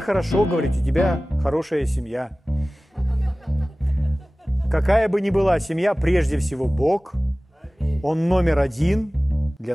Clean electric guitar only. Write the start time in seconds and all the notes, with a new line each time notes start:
0.15 muted clean electric guitar stroke
0.31 F3 C4 E4
0.48 F3 C4 E4
0.65 muted clean electric guitar stroke
0.97 F3 C4 F4
1.14 muted clean electric guitar stroke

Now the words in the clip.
хорошо говорить, у тебя хорошая семья. Какая бы ни была семья, прежде всего Бог, Он номер один для